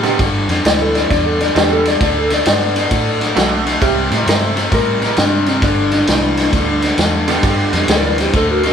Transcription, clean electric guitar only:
Already playing: G4
0.66 D5
0.82 A4
0.95 D5
1.11 D5
1.26 A4
1.41 D5
1.57 D5
1.72 A4
1.88 D5
2.03 D5
2.18 A4
2.34 D5
2.49 D5
4.29 C5
4.75 A#4
5.19 D4
5.49 C4
5.64 D4
7.90 A#4 D5
8.05 A#4 D5
8.21 G4 C5
8.36 A4 C5
8.51 F#4 A#4
8.67 F#4 A#4

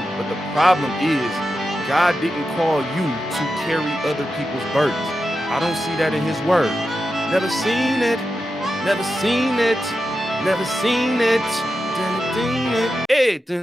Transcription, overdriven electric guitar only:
0.02 G2 D3 G3 B3 D4
0.26 G2 D3 G3 B3 D4
0.54 G2 D3 G3 B3 D4
0.79 G2 D3 G3 B3 D4
1.05 G2 D3 G3 B3 D4
1.30 G2 D3 G3 B3 D4
1.54 G2 D3 G3 B3 D4
1.80 D3 F#3 A3 D4
2.06 D3 F#3 A3 D4
2.30 D3 F#3 A3 D4
2.56 D3 F#3 A3 D4
2.81 D3 F#3 A3 D4
3.06 D3 F#3 A3 D4
3.31 D3 F#3 A3 D4
3.56 D3 F#3 A3 D4
3.80 D3 F#3 A3 D4
4.04 E3 G#3 B3 E4
4.30 E3 G#3 B3 E4
4.55 E3 G#3 B3 E4
4.82 E3 G#3 B3 E4
5.07 E3 G#3 B3 E4
5.32 E3 G#3 B3 E4
5.57 E3 G#3 B3 E4
5.82 E3 G#3 B3 E4
6.09 A2 E3 A3 C#4 E4
6.33 A2 E3 A3 C#4 E4
6.59 A2 E3 A3 C#4 E4
6.83 A2 E3 A3 C#4 E4
7.10 A2 E3 A3 C#4 E4
7.35 A2 E3 A3 C#4 E4
7.60 A2 E3 A3 C#4 E4
7.86 A2 E3 A3 C#4 E4
8.10 G2 D3 G3 B3 D4
8.37 G2 D3 G3 B3 D4
8.63 G2 D3 G3 B3 D4
8.88 G2 D3 G3 B3 D4
9.14 G2 D3 G3 B3 D4
9.38 G2 D3 G3 B3 D4
9.64 G2 D3 G3 B3 D4
9.90 D3 F#3 A3 D4
10.15 D3 F#3 A3 D4
10.40 D3 F#3 A3 D4
10.66 D3 F#3 A3 D4
10.90 D3 F#3 A3 D4
11.15 D3 F#3 A3 D4
11.39 D3 F#3 A3 D4
11.65 D3 F#3 A3 D4
11.90 D3 F#3 A3 D4
12.13 E2 B2 E3
12.40 E2 B2
12.65 A#2 F3 A#3
12.90 E2 B2 E3

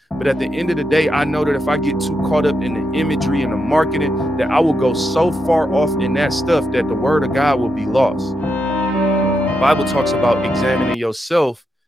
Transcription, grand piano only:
0.11 C2
0.37 D#4
0.64 G3
0.89 G2
1.15 C2
1.42 D#4
1.67 G3
1.94 G2
2.19 C2
2.45 D#4
2.70 G3
2.96 G2
3.20 C2
3.46 D#4
3.71 G3
3.96 G2
4.20 C2
4.44 D#4
4.70 G3
4.95 G2
5.19 C2
5.45 D#4
5.70 G3
5.96 G2
6.23 C2
6.50 D#4
6.77 G3
7.04 G2
7.30 C2
7.58 D#4
7.86 G3
8.15 G2
8.43 C2
8.69 D#4
8.95 G3
9.22 G2
9.48 C2
9.73 D#4
9.98 G3
10.24 G2
10.48 C2
10.75 D#4

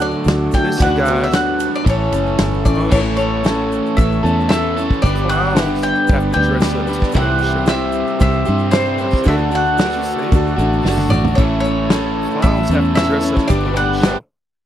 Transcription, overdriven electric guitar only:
Already playing: D3 F#3 A3 D4 F#4
0.77 D3 B3 D4 F#4
1.84 A2 E3 A3 C#4 A4
2.90 A2 E3 A3 C#4 A4
3.18 A3 C#4 A4
3.44 A2 E3 A3 C#4 A4
4.23 A3 C#4 A4
4.50 E3 A3 C#4 A4
4.76 A3 C#4 A4
5.02 G2 D3 G3 B3 D4 G4
5.28 G3 B3 D4 G4
5.55 G2 D3 G3 B3 D4 G4
6.33 G3 B3 D4 G4
6.61 G3 B3 D4 G4
6.87 G3 B3 D4 G4
7.14 C3 E3 G3 C4 G4
7.41 G3 C4 G4
7.68 C3 E3 G3 C4 G4
8.46 G3 C4 G4
8.72 E3 G3 C4 G4
8.98 G3 C4 G4
9.25 D3 A3 D4 F#4
9.51 A3 D4 F#4
9.78 D3 A3 D4 F#4
10.57 A3 D4 F#4
10.84 D3 A3 D4 F#4
11.12 A3 D4 F#4
11.37 A2 E3 A3 C#4 E4
11.64 A3 C#4 E4
11.91 A2 E3 A3 C#4 E4
12.71 A3 C#4 E4
12.96 E3 A3 C#4 E4
13.21 A3 C#4 E4
13.48 G2 D3 G3 B3 D4 G4
13.74 G3 B3 D4 G4
14.00 G2 D3 G3 B3 D4 G4

